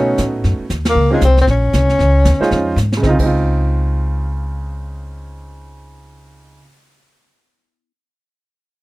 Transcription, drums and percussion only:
0.18 kick, snare, hi-hat pedal
0.44 brush sweep, kick, snare
0.70 kick, snare, hi-hat pedal
0.85 snare, ride
0.95 brush sweep
1.21 kick, snare, hi-hat pedal
1.37 snare
1.47 brush sweep, kick, snare
1.73 kick, snare, hi-hat pedal
1.89 snare
1.99 brush sweep, kick, snare
2.25 kick, snare, hi-hat pedal
2.43 snare
2.51 brush sweep, kick, snare
2.77 snare, hi-hat pedal
2.92 snare
3.03 kick, snare
3.19 kick, crash

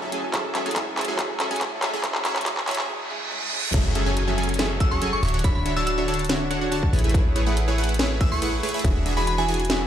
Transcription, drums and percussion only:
0.12 closed hi-hat
0.33 kick, clap, closed hi-hat
0.55 clap, closed hi-hat
0.66 closed hi-hat
0.71 closed hi-hat
0.76 kick, clap, closed hi-hat
0.97 clap, closed hi-hat
1.01 closed hi-hat
1.05 closed hi-hat
1.19 kick, clap, closed hi-hat
1.40 clap, closed hi-hat
1.51 closed hi-hat
1.56 closed hi-hat
1.61 kick, clap, closed hi-hat
1.82 clap, closed hi-hat
2.04 kick, clap, closed hi-hat
2.15 clap
2.25 clap, closed hi-hat
2.36 clap, closed hi-hat
2.41 closed hi-hat
2.46 kick, clap, closed hi-hat
2.57 clap
2.67 clap, closed hi-hat
2.71 closed hi-hat
2.75 clap, closed hi-hat
3.31 high tom
3.42 high tom
3.64 mid tom
3.74 kick, closed hi-hat, crash
3.95 closed hi-hat
4.17 closed hi-hat
4.38 closed hi-hat
4.43 closed hi-hat
4.49 closed hi-hat
4.54 closed hi-hat
4.59 snare, closed hi-hat
4.80 kick, closed hi-hat
5.02 closed hi-hat
5.23 open hi-hat
5.28 closed hi-hat
5.34 closed hi-hat
5.39 closed hi-hat
5.44 kick, closed hi-hat
5.66 closed hi-hat
5.87 closed hi-hat
6.08 closed hi-hat
6.14 closed hi-hat
6.19 closed hi-hat
6.25 closed hi-hat
6.29 snare, closed hi-hat
6.51 closed hi-hat
6.72 closed hi-hat
6.83 kick
6.93 open hi-hat
6.99 closed hi-hat
7.04 closed hi-hat
7.09 closed hi-hat
7.14 kick, closed hi-hat
7.36 closed hi-hat
7.57 closed hi-hat
7.78 closed hi-hat
7.84 closed hi-hat
7.89 closed hi-hat
7.94 closed hi-hat
7.99 snare, closed hi-hat
8.21 kick, closed hi-hat
8.42 closed hi-hat
8.63 open hi-hat
8.69 closed hi-hat
8.74 closed hi-hat
8.79 closed hi-hat
8.84 kick, closed hi-hat
9.06 closed hi-hat
9.27 closed hi-hat
9.48 closed hi-hat
9.54 closed hi-hat
9.60 closed hi-hat
9.65 closed hi-hat
9.70 snare, closed hi-hat

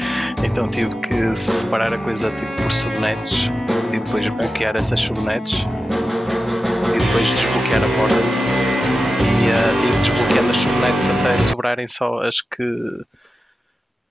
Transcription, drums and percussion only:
0.01 closed hi-hat
0.37 kick, closed hi-hat
0.75 closed hi-hat
1.11 kick, closed hi-hat
1.47 snare, closed hi-hat
1.85 closed hi-hat
2.21 closed hi-hat
2.57 kick, closed hi-hat
2.95 closed hi-hat
3.31 kick, closed hi-hat
3.68 snare, closed hi-hat
4.05 closed hi-hat
4.42 closed hi-hat
4.78 kick, closed hi-hat
5.15 closed hi-hat
5.52 kick, closed hi-hat
5.89 snare
6.07 snare
6.27 snare
6.46 snare
6.63 snare
6.82 snare
7.00 kick, crash
7.36 ride
7.73 kick, ride
8.09 snare, ride
8.47 ride
8.83 ride
9.20 kick, ride
9.56 ride
9.92 kick, ride
10.29 snare, ride
10.66 ride
11.02 ride
11.38 kick, ride

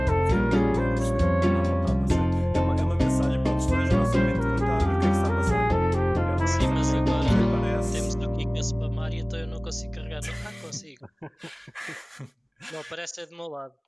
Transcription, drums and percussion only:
0.07 kick, closed hi-hat
0.29 kick, closed hi-hat
0.51 cross-stick, closed hi-hat
0.75 closed hi-hat
0.97 closed hi-hat
1.19 kick, closed hi-hat
1.42 cross-stick, closed hi-hat
1.64 closed hi-hat
1.87 kick, closed hi-hat
2.10 kick, cross-stick, closed hi-hat
2.32 closed hi-hat
2.55 closed hi-hat
2.78 closed hi-hat
3.00 kick, cross-stick, closed hi-hat
3.23 closed hi-hat
3.46 cross-stick, closed hi-hat
3.68 kick, closed hi-hat
3.90 kick, closed hi-hat
4.13 cross-stick, closed hi-hat
4.35 closed hi-hat
4.57 closed hi-hat
4.80 kick, closed hi-hat
5.02 cross-stick, closed hi-hat
5.25 closed hi-hat
5.47 kick, closed hi-hat
5.70 kick, cross-stick, closed hi-hat
5.92 closed hi-hat
6.15 closed hi-hat
6.38 closed hi-hat
6.60 kick, cross-stick, closed hi-hat
6.83 closed hi-hat
7.06 snare
7.21 snare
7.28 kick, crash

